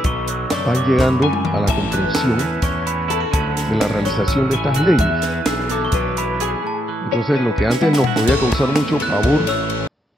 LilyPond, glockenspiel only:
\new Staff \with { instrumentName = "Glockenspiel" } { \time 7/8 \key a \major \tempo 4 = 127 cis'''4 cis'''8 d'''8 b''4 gis''8 | a''8 fis'''8 e'''4 cis'''8 b''4 | a''4. cis'''8 e'''4 fis'''8 | fis'''4 e'''8 d'''16 cis'''8. b''4 |
a''4 r2 r8 | cis'''8 e'''4 fis'''4 e'''4 | }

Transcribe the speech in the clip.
van llegando a la comprensión de la realización de estas leyes. Entonces, lo que antes nos podía causar mucho pavor,